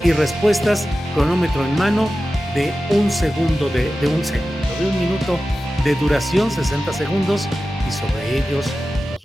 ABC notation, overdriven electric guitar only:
X:1
M:4/4
L:1/16
Q:1/4=105
K:F
V:1 name="Overdriven electric guitar"
[F,A,CF]2 [F,A,CF]2 [F,A,CF] [A,CF]2 [A,CF]2 [A,CF] [F,A,CF]2 [F,A,CF]2 [F,A,CF] [A,CF] | [F,A,CF]2 [F,A,CF]2 [F,A,CF] [A,CF]2 [A,CF]2 [A,CF] [F,A,CF]2 [F,A,CF]2 [F,A,CF] [A,CF] | [C,G,CE]2 [C,G,CE]2 [C,G,CE] [G,CE]2 [G,CE]2 [G,CE] [C,G,CE]2 [C,G,CE]2 [G,,D,G,B,D] [G,B,D] | [G,,D,G,B,D]2 [D,G,B,D]2 [G,,D,G,B,D] [G,B,D]2 [G,B,D]2 [G,B,D] [D,G,B,D]2 [G,,D,G,B,D]2 [D,G,B,D] [G,B,D] |]